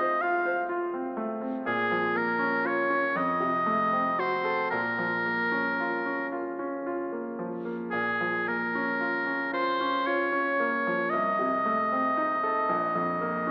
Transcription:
0.00 1.63 A2 soft
0.00 1.17 A3 soft
0.00 0.94 C4 soft
0.00 1.69 D#4 soft
0.00 0.14 F4 soft
0.00 0.37 C5 soft
0.00 0.23 D#5 medium
0.21 0.61 F4 soft
0.21 0.69 F5 medium
0.45 0.84 C5 soft
0.69 1.08 F4 soft
0.94 1.33 C4 soft
1.17 1.56 A3 soft
1.41 1.66 C4 soft
1.66 3.12 A#2 soft
1.66 2.18 G#4 medium
1.91 2.31 F3 soft
2.15 2.55 A#3 soft
2.15 2.68 A#4 soft
2.39 2.80 C#4 soft
2.65 3.06 F4 soft
2.65 3.18 C#5 medium
2.90 3.16 C#4 soft
3.15 4.67 F2 soft
3.15 4.21 D#5 medium
3.40 3.82 C3 soft
3.66 4.08 A3 soft
3.93 4.34 C4 soft
4.19 4.61 F#4 soft
4.19 4.70 C5 medium
4.45 4.71 A4 soft
4.70 7.89 A#2 soft
4.70 6.28 A#4 soft
4.98 5.41 F3 soft
5.25 5.68 A#3 soft
5.52 5.94 C#4 soft
5.80 6.22 F4 soft
6.06 6.49 C#4 soft
6.32 6.75 F4 soft
6.59 7.02 C#4 soft
6.86 7.29 F4 soft
7.12 7.55 A#3 soft
7.39 7.82 F3 soft
7.65 7.92 A#3 soft
7.90 11.09 A#2 soft
7.90 8.49 G#4 soft
8.21 8.64 F3 soft
8.48 8.90 A#3 soft
8.48 9.53 A#4 soft
8.75 9.17 C#4 soft
9.01 9.43 F4 soft
9.26 9.69 C#4 soft
9.53 9.95 F4 soft
9.53 10.07 C5 medium
9.81 10.23 C#4 soft
10.06 10.49 F4 soft
10.06 11.11 C#5 soft
10.32 10.75 C#4 soft
10.60 11.02 A#3 soft
10.87 11.13 F3 soft
11.10 12.66 C2 soft
11.10 13.50 D#5 medium
11.39 11.81 C3 soft
11.66 12.07 A3 soft
11.92 12.33 C4 soft
12.17 12.59 D#4 soft
12.43 12.69 A4 soft
12.69 13.50 A#1 soft
12.95 13.37 F2 soft
13.21 13.50 A#3 soft
13.47 13.50 C#4 soft

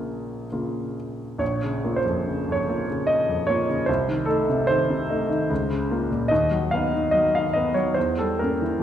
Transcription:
0.00 1.38 A#1 soft
0.00 0.46 C#3 soft
0.00 0.47 A#3 soft
0.00 0.47 F4 soft
0.00 0.96 A#4 soft
0.52 1.38 C#3 soft
0.52 1.38 A#3 soft
0.52 1.38 F4 soft
1.38 3.83 A#1 soft
1.38 1.98 C#5 medium
1.64 1.98 C#3 soft
1.84 2.04 A#3 soft
1.84 2.04 F4 soft
1.96 2.53 C5 medium
2.06 2.39 F2 soft
2.27 2.60 C#3 soft
2.48 2.80 F2 soft
2.48 3.07 C#5 medium
2.68 2.86 A#3 soft
2.68 2.87 F4 soft
2.90 3.53 C#3 soft
3.07 3.48 D#5 medium
3.29 3.61 F2 soft
3.47 3.66 A#3 soft
3.47 3.67 F4 soft
3.47 3.88 C#5 medium
3.69 3.89 C#3 soft
3.86 5.46 C2 soft
3.86 4.28 C5 medium
4.08 4.41 D#3 soft
4.26 4.46 A3 soft
4.26 4.47 D#4 soft
4.26 4.68 A4 medium
4.50 4.82 C3 soft
4.67 5.01 D#3 soft
4.67 6.30 C5 medium
4.90 5.22 C3 soft
5.09 5.28 A3 soft
5.09 5.28 D#4 soft
5.30 5.50 D#3 soft
5.50 6.28 C#2 soft
5.70 6.03 C#3 soft
5.91 6.09 A#3 soft
5.91 6.09 F4 soft
6.11 6.31 A#2 soft
6.28 7.92 D#2 soft
6.28 6.70 D#5 medium
6.51 6.84 F#3 soft
6.71 6.91 B3 soft
6.71 6.91 D#4 soft
6.71 7.12 F5 medium
6.93 7.25 D#3 soft
7.11 7.46 F#3 soft
7.11 7.32 D#5 medium
7.35 7.68 D#3 soft
7.35 7.55 F5 medium
7.53 7.74 B3 soft
7.53 7.74 D#4 soft
7.53 7.75 D#5 medium
7.74 7.96 F#3 soft
7.74 7.96 C#5 medium
7.94 8.83 E2 soft
7.94 8.17 C5 medium
8.18 8.54 G3 soft
8.18 8.40 A4 soft
8.39 8.61 A#3 soft
8.39 8.61 C#4 soft
8.39 8.83 A#4 soft
8.62 8.83 E3 soft
8.79 8.83 F2 soft

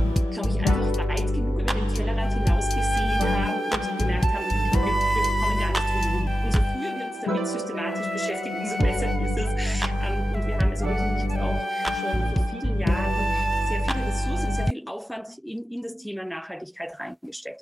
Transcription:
0.00 0.12 A1 medium
0.00 0.47 F#3 medium
0.00 0.46 G3 medium
0.00 0.47 E4 medium
0.00 0.48 B4 medium
0.00 0.49 D5 loud
0.00 0.12 G5 loud
0.16 kick loud
0.16 closed hi-hat medium
0.43 0.63 G#1 medium
0.43 closed hi-hat soft
0.65 3.45 G1 loud
0.65 2.42 G3 medium
0.65 2.43 D4 medium
0.65 2.44 F#4 medium
0.65 2.44 A4 medium
0.65 kick loud
0.65 closed hi-hat medium
0.70 2.45 B4 medium
0.94 closed hi-hat medium
1.17 closed hi-hat medium
1.68 clap loud
1.68 closed hi-hat medium
1.96 closed hi-hat medium
2.20 4.26 G5 loud
2.47 kick loud
2.47 closed hi-hat medium
2.71 closed hi-hat medium
2.97 closed hi-hat medium
3.19 4.54 F#3 medium
3.19 4.53 G3 medium
3.19 4.54 D4 medium
3.19 4.55 A4 medium
3.19 closed hi-hat medium
3.24 4.55 B4 medium
3.72 3.83 A1 medium
3.72 cross-stick medium
3.72 clap loud
3.72 closed hi-hat medium
4.00 4.19 A1 medium
4.00 closed hi-hat medium
4.23 5.21 A5 medium
4.23 4.76 A5 loud
4.23 kick loud
4.23 closed hi-hat medium
4.50 4.69 G#1 loud
4.50 closed hi-hat soft
4.72 6.73 G1 loud
4.72 6.49 G3 medium
4.72 6.50 E4 medium
4.72 6.50 F#4 medium
4.72 6.51 B4 medium
4.72 5.77 B5 loud
4.72 kick loud
4.72 closed hi-hat medium
4.76 4.82 C5 medium
4.83 6.55 D5 medium
5.01 closed hi-hat soft
5.24 closed hi-hat medium
5.75 6.29 A5 loud
5.75 clap loud
5.75 closed hi-hat medium
6.03 closed hi-hat medium
6.27 7.45 G5 medium
6.54 kick loud
6.54 clap medium
6.54 closed hi-hat soft
7.26 8.61 F#3 medium
7.26 8.60 G3 medium
7.26 8.60 E4 medium
7.26 8.61 B4 medium
7.26 9.28 E6 medium
7.31 7.36 C5 medium
7.37 8.65 D5 medium
7.73 7.81 D#5 medium
7.80 8.32 E5 medium
8.30 9.49 F#5 loud
8.79 11.58 G1 loud
8.79 10.57 F#3 medium
8.79 10.56 G3 medium
8.79 10.56 D4 medium
8.79 10.58 A4 medium
8.79 kick loud
8.83 10.58 B4 medium
9.47 9.59 G5 medium
9.57 9.68 F#5 medium
9.66 9.76 E5 medium
9.74 9.84 F#5 medium
9.83 10.36 G5 medium
9.83 clap loud
10.34 10.78 E5 medium
10.61 kick medium
10.78 12.59 G3 medium
10.78 10.86 F5 medium
10.83 12.61 F#3 medium
10.83 12.60 D4 medium
10.83 12.61 A4 medium
10.83 12.62 D5 medium
10.83 11.28 F#5 medium
11.29 11.37 A5 medium
11.36 12.63 G5 loud
11.86 11.97 A1 soft
11.86 clap loud
12.13 12.32 A1 medium
12.36 kick medium
12.64 12.83 G#1 medium
12.86 14.70 G1 loud
12.86 14.64 F#3 medium
12.86 14.63 G3 medium
12.86 14.63 E4 medium
12.86 14.65 B4 medium
12.86 13.91 A5 loud
12.86 kick loud
12.90 12.96 C5 medium
12.97 14.68 D5 medium
13.89 14.70 G5 medium
13.89 clap loud
14.67 kick medium

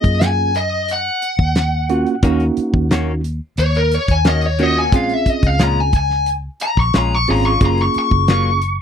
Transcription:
0.00 1.09 F#2 medium
0.00 0.51 A#3 medium
0.00 0.51 C#4 medium
0.00 0.51 F4 medium
0.00 0.51 G#4 loud
0.00 0.25 D#5 loud
0.00 kick medium
0.04 closed hi-hat soft
0.21 0.56 G#5 medium
0.21 snare loud
0.21 closed hi-hat medium
0.55 0.88 D#5 medium
0.55 closed hi-hat medium
0.88 closed hi-hat medium
0.93 2.88 F#5 loud
1.22 closed hi-hat medium
1.39 2.04 D#2 medium
1.39 kick medium
1.55 snare loud
1.55 closed hi-hat medium
1.89 2.14 A#3 medium
1.89 2.14 C#4 medium
1.89 2.14 F4 medium
1.89 2.14 F#4 medium
1.89 closed hi-hat medium
2.07 closed hi-hat soft
2.23 2.49 D#2 medium
2.23 2.43 D#3 medium
2.23 3.20 A#3 medium
2.23 2.43 A#3 medium
2.23 3.20 C#4 medium
2.23 2.44 C#4 medium
2.23 3.20 D#4 medium
2.23 3.20 F#4 medium
2.23 2.44 F#4 medium
2.23 kick loud
2.23 closed hi-hat medium
2.40 closed hi-hat soft
2.57 muted fingered electric bass stroke soft
2.57 closed hi-hat medium
2.74 3.39 D#2 medium
2.74 kick medium
2.91 3.11 D#3 loud
2.91 3.11 A#3 medium
2.91 3.12 C#4 loud
2.91 3.12 F#4 loud
2.91 snare loud
2.91 closed hi-hat medium
3.24 closed hi-hat medium
3.57 3.97 D#2 loud
3.57 3.75 C#5 loud
3.57 closed hi-hat medium
3.75 3.92 A#4 medium
3.75 closed hi-hat soft
3.91 4.09 C#5 loud
3.91 closed hi-hat medium
4.08 4.92 D#2 medium
4.08 4.26 G#5 medium
4.08 kick medium
4.08 closed hi-hat soft
4.25 4.45 D#3 medium
4.25 4.46 A#3 medium
4.25 4.46 C#4 medium
4.25 4.46 F#4 medium
4.25 4.46 D#5 medium
4.25 snare loud
4.25 closed hi-hat medium
4.42 closed hi-hat soft
4.46 4.63 C#5 medium
4.59 4.76 D#3 medium
4.59 4.76 A#3 medium
4.59 4.83 A#3 medium
4.59 4.83 C#4 medium
4.59 4.75 C#4 medium
4.59 4.83 F4 medium
4.59 4.83 F#4 medium
4.59 4.74 F#4 medium
4.59 closed hi-hat medium
4.63 4.77 D#5 loud
4.75 4.93 A#3 soft
4.75 4.93 C#4 soft
4.75 4.92 F#4 medium
4.75 4.96 G#5 medium
4.92 5.31 A#1 medium
4.92 5.13 A#2 medium
4.92 5.13 G#3 medium
4.92 5.90 C4 medium
4.92 5.90 C#4 medium
4.92 5.13 C#4 medium
4.92 5.90 F4 medium
4.92 5.13 F4 medium
4.92 5.90 G#4 medium
4.92 5.14 F5 medium
4.92 kick loud
4.92 closed hi-hat medium
5.09 closed hi-hat soft
5.14 5.30 E5 medium
5.26 5.47 D#5 medium
5.26 kick medium
5.26 closed hi-hat medium
5.43 6.48 C#2 medium
5.43 5.61 F5 loud
5.43 kick medium
5.43 closed hi-hat soft
5.59 5.80 A#2 medium
5.59 5.80 G#3 medium
5.59 5.80 C#4 medium
5.59 5.80 F4 medium
5.59 snare loud
5.59 closed hi-hat medium
5.63 5.80 A#5 loud
5.80 5.95 G#5 medium
5.93 kick medium
5.93 closed hi-hat medium
5.97 6.28 G#5 loud
6.10 snare soft
6.26 closed hi-hat medium
6.60 6.78 A#5 loud
6.60 closed hi-hat medium
6.77 6.90 A#1 medium
6.77 6.98 C#6 medium
6.77 kick medium
6.94 7.25 A#1 medium
6.94 7.15 A#2 medium
6.94 7.15 G#3 medium
6.94 7.15 C#4 medium
6.94 7.15 F4 medium
6.94 snare loud
6.94 closed hi-hat medium
6.98 7.15 A#5 medium
7.15 7.29 C#6 medium
7.27 7.59 G#1 medium
7.27 7.45 A#2 medium
7.27 7.46 G#3 medium
7.27 7.52 C4 medium
7.27 7.53 C#4 medium
7.27 7.45 C#4 medium
7.27 7.52 F4 medium
7.27 7.44 F4 medium
7.27 7.53 G#4 medium
7.27 7.46 A#5 medium
7.27 open hi-hat medium
7.44 7.62 C#4 soft
7.44 7.62 F4 soft
7.44 7.62 C#6 medium
7.44 closed hi-hat soft
7.48 7.63 G#3 soft
7.61 7.87 F#1 medium
7.61 7.82 F#3 medium
7.61 8.59 A#3 medium
7.61 7.83 A#3 medium
7.61 8.58 C#4 medium
7.61 7.83 C#4 medium
7.61 8.58 F4 medium
7.61 7.83 F4 medium
7.61 8.59 G#4 medium
7.61 kick loud
7.61 closed hi-hat medium
7.66 7.80 A#5 medium
7.78 closed hi-hat soft
7.82 7.97 C#6 loud
7.94 muted fingered electric bass stroke soft
7.94 closed hi-hat medium
7.99 8.82 C#6 medium
8.11 8.77 F#1 medium
8.11 kick medium
8.28 8.49 F#3 medium
8.28 8.50 A#3 medium
8.28 8.50 C#4 medium
8.28 8.50 F4 medium
8.28 snare loud
8.28 closed hi-hat medium
8.62 closed hi-hat medium

